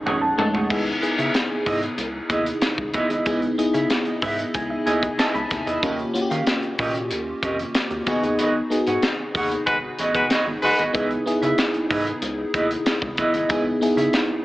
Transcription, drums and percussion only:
0.07 floor tom medium
0.39 floor tom medium
0.55 floor tom medium
0.70 kick loud
0.70 crash medium
0.87 closed hi-hat soft
1.03 closed hi-hat medium
1.19 closed hi-hat soft
1.34 snare loud
1.34 closed hi-hat medium
1.66 kick medium
1.66 open hi-hat medium
1.83 closed hi-hat soft
1.98 closed hi-hat medium
2.30 kick medium
2.30 closed hi-hat medium
2.46 closed hi-hat medium
2.62 snare loud
2.62 closed hi-hat loud
2.78 kick medium
2.94 kick medium
2.94 closed hi-hat medium
3.10 closed hi-hat soft
3.26 kick loud
3.26 closed hi-hat loud
3.42 closed hi-hat soft
3.59 closed hi-hat medium
3.74 closed hi-hat medium
3.90 snare loud
3.90 closed hi-hat medium
4.05 closed hi-hat soft
4.22 kick medium
4.22 open hi-hat medium
4.39 closed hi-hat soft
4.54 kick medium
4.54 closed hi-hat medium
4.87 closed hi-hat medium
5.03 kick medium
5.03 closed hi-hat medium
5.19 snare loud
5.19 closed hi-hat loud
5.35 closed hi-hat soft
5.51 kick medium
5.51 snare soft
5.51 closed hi-hat medium
5.67 closed hi-hat medium
5.83 kick loud
5.83 closed hi-hat medium
5.99 closed hi-hat soft
6.15 closed hi-hat medium
6.31 closed hi-hat soft
6.47 snare loud
6.47 closed hi-hat medium
6.63 closed hi-hat soft
6.79 kick medium
6.79 open hi-hat medium
6.95 closed hi-hat soft
7.11 closed hi-hat medium
7.43 kick medium
7.43 closed hi-hat medium
7.59 closed hi-hat medium
7.75 snare loud
7.75 closed hi-hat loud
7.91 closed hi-hat soft
8.07 kick loud
8.07 snare soft
8.07 closed hi-hat medium
8.23 closed hi-hat soft
8.39 closed hi-hat medium
8.71 closed hi-hat medium
8.87 closed hi-hat soft
9.02 snare loud
9.02 closed hi-hat medium
9.35 kick medium
9.35 open hi-hat medium
9.52 closed hi-hat soft
9.67 kick medium
9.67 closed hi-hat medium
9.99 closed hi-hat medium
10.15 kick medium
10.15 closed hi-hat medium
10.30 snare loud
10.30 closed hi-hat loud
10.62 open hi-hat medium
10.79 closed hi-hat soft
10.95 kick loud
10.95 closed hi-hat loud
11.11 closed hi-hat soft
11.27 closed hi-hat medium
11.43 closed hi-hat soft
11.58 snare loud
11.58 closed hi-hat medium
11.74 closed hi-hat soft
11.90 kick medium
11.90 open hi-hat medium
12.07 closed hi-hat soft
12.22 closed hi-hat medium
12.54 kick medium
12.54 closed hi-hat medium
12.71 closed hi-hat medium
12.86 snare loud
12.86 closed hi-hat medium
13.02 kick medium
13.17 kick medium
13.17 closed hi-hat medium
13.34 closed hi-hat soft
13.50 kick loud
13.50 closed hi-hat loud
13.82 closed hi-hat medium
13.98 closed hi-hat soft
14.13 snare loud
14.13 closed hi-hat medium

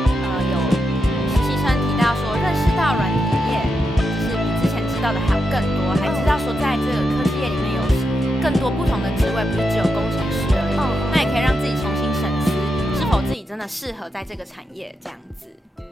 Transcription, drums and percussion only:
0.06 kick loud
0.06 closed hi-hat medium
0.24 closed hi-hat soft
0.41 closed hi-hat medium
0.56 snare soft
0.56 closed hi-hat soft
0.72 snare loud
0.72 clap medium
0.72 closed hi-hat loud
1.03 kick medium
1.03 closed hi-hat medium
1.36 kick loud
1.36 closed hi-hat loud
1.68 kick medium
1.68 closed hi-hat medium
2.01 snare loud
2.01 clap loud
2.01 closed hi-hat loud
2.17 closed hi-hat medium
2.34 closed hi-hat medium
2.67 kick loud
2.67 snare medium
2.99 high tom medium
3.16 high tom medium
3.32 clap medium
3.32 mid tom medium
3.64 floor tom medium
3.80 floor tom medium
3.97 kick loud
3.97 crash loud
4.29 closed hi-hat medium
4.63 snare loud
4.63 closed hi-hat medium
4.96 closed hi-hat medium
5.28 kick loud
5.28 closed hi-hat medium
5.62 closed hi-hat medium
5.95 snare loud
5.95 closed hi-hat medium
6.27 kick loud
6.27 closed hi-hat medium
6.61 closed hi-hat medium
6.92 closed hi-hat medium
7.09 snare soft
7.25 snare loud
7.25 closed hi-hat loud
7.58 closed hi-hat medium
7.89 kick loud
7.89 closed hi-hat loud
8.22 closed hi-hat medium
8.55 snare loud
8.55 closed hi-hat loud
8.88 kick medium
8.88 closed hi-hat medium
9.19 kick loud
9.19 closed hi-hat loud
9.53 closed hi-hat medium
9.68 snare soft
9.84 snare loud
9.84 closed hi-hat medium
10.17 closed hi-hat medium
10.49 kick loud
10.49 closed hi-hat medium
10.81 closed hi-hat medium
11.15 snare loud
11.15 closed hi-hat medium
11.47 kick loud
11.47 closed hi-hat medium
11.80 closed hi-hat medium
12.14 closed hi-hat medium
12.46 snare loud
12.46 closed hi-hat medium
12.78 closed hi-hat medium
13.12 kick loud
13.12 closed hi-hat loud

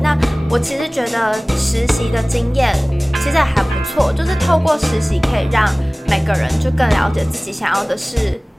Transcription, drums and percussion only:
0.23 kick loud
0.23 cross-stick loud
0.23 closed hi-hat loud
0.50 closed hi-hat soft
0.65 closed hi-hat medium
0.92 closed hi-hat soft
1.06 closed hi-hat medium
1.33 closed hi-hat medium
1.48 cross-stick medium
1.48 closed hi-hat medium
1.74 closed hi-hat soft
1.89 kick loud
1.89 cross-stick loud
1.89 closed hi-hat medium
2.16 closed hi-hat soft
2.31 closed hi-hat medium
2.58 closed hi-hat soft
2.73 closed hi-hat medium
3.00 closed hi-hat medium
3.15 closed hi-hat medium
3.57 kick loud
3.57 cross-stick loud
3.57 closed hi-hat medium
3.84 closed hi-hat soft
4.00 closed hi-hat medium
4.26 closed hi-hat soft
4.40 closed hi-hat medium
4.67 closed hi-hat medium
4.82 cross-stick medium
4.82 closed hi-hat medium
5.23 kick loud
5.23 cross-stick loud
5.23 closed hi-hat medium
5.51 closed hi-hat soft
5.66 closed hi-hat medium
5.93 closed hi-hat soft
6.08 closed hi-hat medium
6.34 closed hi-hat medium
6.49 closed hi-hat medium
6.91 kick loud
6.91 cross-stick loud
6.91 closed hi-hat medium
7.18 closed hi-hat soft
7.33 closed hi-hat medium
7.74 closed hi-hat medium
8.01 closed hi-hat medium
8.16 closed hi-hat medium

